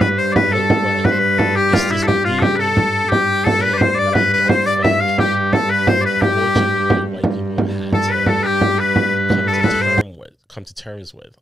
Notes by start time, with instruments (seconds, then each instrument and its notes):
Already playing: viola da gamba G2
0.01 shawm B4, bagpipes B4, frame drum
0.18 shawm C5, bagpipes C5
0.32 shawm B4, bagpipes B4 D5, frame drum
0.52 bagpipes A4, shawm A4
0.70 frame drum
1.04 bagpipes B4, shawm B4, frame drum
1.12 shawm C5
1.19 shawm B4
1.38 bagpipes A4, frame drum
1.56 bagpipes G4, shawm G4
1.73 bagpipes F4, frame drum
1.91 bagpipes E4, shawm E4
2.03 bagpipes A4
2.07 shawm G4, bagpipes G4, frame drum
2.25 bagpipes F4, shawm F4, frame drum
2.39 shawm G4, bagpipes G4 A4, frame drum
2.56 shawm A4, bagpipes B4
2.60 bagpipes A4, frame drum
2.77 frame drum
3.09 viola da gamba G2, bagpipes G4, shawm G4, frame drum
3.44 bagpipes A4, shawm A4, frame drum
3.61 bagpipes B4, shawm B4
3.73 bagpipes D5
3.78 bagpipes C5, frame drum
3.82 shawm C5
3.95 bagpipes D5
3.99 shawm D5
4.13 bagpipes B4, shawm B4, frame drum
4.33 shawm B4
4.48 bagpipes C5, shawm C5, frame drum
4.66 bagpipes D5, shawm D5
4.83 bagpipes E5, shawm E5, frame drum
5.00 bagpipes F5, shawm F5
5.18 bagpipes G4, shawm G4, frame drum
5.53 bagpipes A4, shawm A4, frame drum
5.70 bagpipes B4, shawm B4
5.87 shawm C5, bagpipes C5, frame drum
6.01 bagpipes B4 D5
6.06 shawm B4
6.21 bagpipes G4, shawm G4, frame drum
6.55 frame drum
6.90 frame drum
7.24 viola da gamba G2, frame drum
7.58 frame drum
7.92 shawm A4, bagpipes A4, frame drum
8.11 shawm B4, bagpipes B4
8.26 shawm A4, bagpipes A4, frame drum
8.43 shawm G4, bagpipes G4 B4
8.61 frame drum
8.79 shawm B4, bagpipes B4
8.96 frame drum
9.30 frame drum
9.47 shawm A4, bagpipes A4
9.54 shawm B4
9.61 shawm A4, bagpipes B4, frame drum
9.82 bagpipes C5, shawm C5
9.98 frame drum